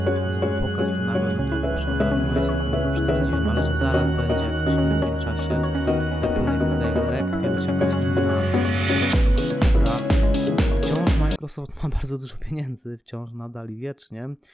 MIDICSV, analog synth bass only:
0, 0, Header, 1, 2, 480
1, 0, Start_track
1, 0, Tempo, 483871
1, 1380, Time_signature, 4, 2, 24, 8
1, 11268, End_track
2, 0, Start_track
2, 0, Title_t, "Analog synth bass"
2, 0, Program_c, 0, 38
2, 0, Note_on_c, 0, 42, 93
2, 1357, Note_off_c, 0, 42, 0
2, 1379, Note_on_c, 0, 37, 92
2, 3277, Note_off_c, 0, 37, 0
2, 3301, Note_on_c, 0, 39, 90
2, 5198, Note_off_c, 0, 39, 0
2, 5220, Note_on_c, 0, 39, 91
2, 7117, Note_off_c, 0, 39, 0
2, 7140, Note_on_c, 0, 42, 93
2, 9038, Note_off_c, 0, 42, 0
2, 9060, Note_on_c, 0, 37, 99
2, 9160, Note_off_c, 0, 37, 0
2, 9426, Note_on_c, 0, 37, 101
2, 9516, Note_off_c, 0, 37, 0
2, 9780, Note_on_c, 0, 32, 89
2, 10104, Note_off_c, 0, 32, 0
2, 10147, Note_on_c, 0, 37, 97
2, 10462, Note_off_c, 0, 37, 0
2, 10627, Note_on_c, 0, 37, 105
2, 10942, Note_off_c, 0, 37, 0
2, 10979, Note_on_c, 0, 39, 106
2, 11079, Note_off_c, 0, 39, 0
2, 11268, End_track
0, 0, End_of_file